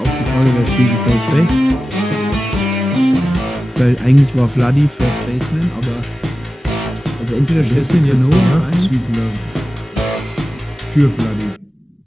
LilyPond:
<<
  \new Staff \with { instrumentName = "Overdriven electric guitar" } { \clef bass \time 4/4 \key a \minor \tempo 4 = 145 d8 c4 g4 a4 c'8 | d8 gis4 a8 g4 c'8 f8 | <a, e a>8 r2. r8 | <a, e a>8 r2. r8 |
<a, e a>8 r2. r8 | <a, e a>8 r2. r8 | <a, e a>8 r2. r8 | }
  \new Staff \with { instrumentName = "Fingered electric bass" } { \clef bass \time 4/4 \key a \minor d,8 c,4 g,4 a,4 c8 | d,8 gis,4 a,8 g,4 c8 f,8 | a,,8 a,,8 a,,8 a,,8 a,,8 a,,8 a,,4 | a,,8 a,,8 a,,8 a,,8 a,,8 a,,8 a,,4 |
a,,8 a,,8 a,,8 a,,8 a,,8 a,,8 a,,4 | a,,8 a,,8 a,,8 a,,8 a,,8 a,,8 a,,4 | a,,8 a,,8 a,,8 a,,8 a,,8 a,,8 a,,4 | }
  \new DrumStaff \with { instrumentName = "Drums" } \drummode { \time 4/4 <bd cymr>8 <bd cymr>8 <cymr sn>8 <bd cymr>8 cymr8 <bd cymr>8 <cymr sn>8 <bd cymr>8 | <bd cymr>8 cymr8 <cymr sn>8 <bd cymr>8 <bd cymr>8 cymr8 sn8 sn16 sn16 | <bd cymr>8 cymr8 <cymr sn>8 cymr8 cymr8 cymr16 sn16 <cymr sn>8 cymr8 | <bd cymr>8 cymr8 <cymr sn>8 cymr8 cymr8 cymr8 <cymr sn>8 cymr8 |
<bd cymr>8 cymr8 <cymr sn>8 cymr8 cymr8 cymr8 <cymr sn>8 cymr8 | <bd cymr>8 cymr8 <cymr sn>8 cymr8 cymr8 cymr16 sn16 <cymr sn>8 cymr8 | <cymc bd>8 cymr8 <cymr sn>8 cymr8 cymr8 cymr8 <cymr sn>8 cymr8 | }
>>